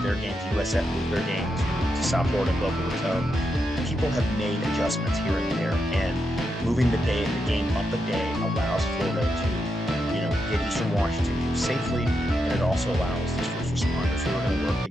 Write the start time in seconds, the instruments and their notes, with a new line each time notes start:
0.08 fingered electric bass A2, distorted electric guitar A3 E4 A4, kick
0.29 fingered electric bass F#2, distorted electric guitar F#3 C#4 F#4, open hi-hat
0.51 fingered electric bass A2, distorted electric guitar A3 E4 A4, kick
0.72 fingered electric bass E1, distorted electric guitar E2 B2 E3, kick, open hi-hat, crash
0.94 open hi-hat
1.16 fingered electric bass A1, distorted electric guitar A2 E3 A3, snare, open hi-hat
1.37 fingered electric bass E1, distorted electric guitar E2 B2, lead electric guitar E4 C#5, open hi-hat
1.59 fingered electric bass E1, distorted electric guitar E2 B2 E3, lead electric guitar E4 C#5, kick, open hi-hat
1.81 fingered electric bass D2, distorted electric guitar D3 A3 D4, lead electric guitar E4 C#5, kick, open hi-hat
2.03 fingered electric bass E1, distorted electric guitar E2 B2, lead electric guitar G4 E5, snare, open hi-hat
2.24 fingered electric bass B1, distorted electric guitar B2 F#3 B3, lead electric guitar G4 E5, kick, open hi-hat
2.46 fingered electric bass E1, distorted electric guitar E2 B2 E3, lead electric guitar G4 E5, kick, open hi-hat
2.69 lead electric guitar D5 F#5, open hi-hat
2.90 fingered electric bass A1, distorted electric guitar A2 E3 A3, lead electric guitar D5 F#5, snare, open hi-hat
3.02 snare
3.12 fingered electric bass E1, distorted electric guitar E2 B2, lead electric guitar D5 F#5, open hi-hat
3.33 fingered electric bass E1, distorted electric guitar E2 B2 E3, lead electric guitar G#5, kick, open hi-hat
3.54 fingered electric bass D2, distorted electric guitar D3 A3 D4, kick, open hi-hat
3.76 fingered electric bass E1, distorted electric guitar E2 B2, snare, open hi-hat
3.98 fingered electric bass B1, distorted electric guitar B2 F#3 B3, kick, open hi-hat
4.19 fingered electric bass A1, distorted electric guitar A2 E3 A3, kick, open hi-hat
4.42 open hi-hat
4.63 fingered electric bass D2, distorted electric guitar D3 A3 D4, lead electric guitar A4, snare, open hi-hat
4.85 fingered electric bass A1, distorted electric guitar A2 E3, lead electric guitar C#5, open hi-hat
5.07 fingered electric bass A1, distorted electric guitar A2 E3 A3, lead electric guitar E5, kick, open hi-hat
5.28 fingered electric bass G2, distorted electric guitar G3 D4 G4, lead electric guitar C#5, kick, open hi-hat
5.50 fingered electric bass A1, distorted electric guitar A2 E3, lead electric guitar E5, snare, open hi-hat
5.72 fingered electric bass E2, distorted electric guitar E3 B3 E4, lead electric guitar D5, kick, open hi-hat
5.93 fingered electric bass E1, distorted electric guitar E2 B2 E3, kick, open hi-hat
6.16 open hi-hat
6.37 fingered electric bass A1, distorted electric guitar A2 E3 A3, snare, open hi-hat
6.50 snare
6.60 fingered electric bass E1, distorted electric guitar E2 B2, open hi-hat
6.81 fingered electric bass E1, distorted electric guitar E2 B2 E3, kick, open hi-hat
7.03 fingered electric bass D2, distorted electric guitar D3 A3 D4, kick, open hi-hat
7.24 fingered electric bass B1, distorted electric guitar B2 F#3 B3, snare, open hi-hat
7.46 fingered electric bass D2, distorted electric guitar D3 A3 D4, kick, open hi-hat
7.69 fingered electric bass A1, distorted electric guitar A2 E3 A3, kick, open hi-hat
7.91 open hi-hat
8.13 fingered electric bass D2, distorted electric guitar D3 A3 D4, lead electric guitar A4, snare, open hi-hat
8.34 fingered electric bass A1, distorted electric guitar A2 E3, lead electric guitar C#5, open hi-hat
8.55 fingered electric bass A1, distorted electric guitar A2 E3 A3, lead electric guitar E5, kick, open hi-hat
8.77 fingered electric bass G2, distorted electric guitar G3 D4 G4, lead electric guitar C#5, kick, open hi-hat
9.00 fingered electric bass A1, distorted electric guitar A2 E3, lead electric guitar E5, snare, open hi-hat
9.21 fingered electric bass E2, distorted electric guitar E3 B3 E4, lead electric guitar E5, kick, open hi-hat
9.43 fingered electric bass A1, distorted electric guitar A2 E3 A3, kick, open hi-hat
9.66 open hi-hat
9.88 fingered electric bass D2, distorted electric guitar D3 A3 D4, lead electric guitar E5, snare, open hi-hat
10.09 fingered electric bass A1, distorted electric guitar A2 E3, lead electric guitar E5, open hi-hat
10.31 fingered electric bass A1, distorted electric guitar A2 E3 A3, lead electric guitar F#5, kick, open hi-hat
10.53 fingered electric bass G2, distorted electric guitar G3 D4 G4, lead electric guitar E5, kick, open hi-hat
10.75 fingered electric bass A1, distorted electric guitar A2 E3, snare, open hi-hat
10.97 fingered electric bass E2, distorted electric guitar E3 B3 E4, kick, open hi-hat
11.19 fingered electric bass E1, distorted electric guitar E2 B2 E3, kick, open hi-hat
11.41 open hi-hat
11.63 fingered electric bass A1, distorted electric guitar A2 E3 A3, lead electric guitar E5, snare, open hi-hat
11.85 fingered electric bass E1, distorted electric guitar E2 B2, lead electric guitar E5, open hi-hat
12.06 fingered electric bass E1, distorted electric guitar E2 B2 E3, lead electric guitar F#5, kick, open hi-hat
12.28 fingered electric bass D2, distorted electric guitar D3 A3 D4, lead electric guitar E5, kick, open hi-hat
12.50 fingered electric bass E1, distorted electric guitar E2 B2, snare, open hi-hat
12.72 fingered electric bass B1, distorted electric guitar B2 F#3 B3, kick, open hi-hat
12.94 fingered electric bass E1, distorted electric guitar E2 B2 E3, kick, open hi-hat
13.07 snare
13.16 open hi-hat
13.37 fingered electric bass A1, distorted electric guitar A2 E3 A3, snare, open hi-hat
13.59 fingered electric bass E1, distorted electric guitar E2 B2, open hi-hat
13.81 fingered electric bass E1, distorted electric guitar E2 B2 E3, lead electric guitar B5, kick, open hi-hat
14.03 fingered electric bass D2, distorted electric guitar D3 A3 D4, lead electric guitar G5, kick, open hi-hat
14.25 fingered electric bass B1, distorted electric guitar B2 F#3 B3, lead electric guitar E5, snare, open hi-hat
14.47 fingered electric bass D2, distorted electric guitar D3 A3 D4, lead electric guitar G5, kick, open hi-hat
14.68 fingered electric bass B1, distorted electric guitar B2 F#3 B3, lead electric guitar D5, kick, open hi-hat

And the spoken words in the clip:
their games. USF moved their game to, to South Florida, Boca Raton. People have made adjustments here and there, and moving the day the game up a day allows Florida to, you know, get Eastern Washington here safely, and it also allows those first responders who are going to work the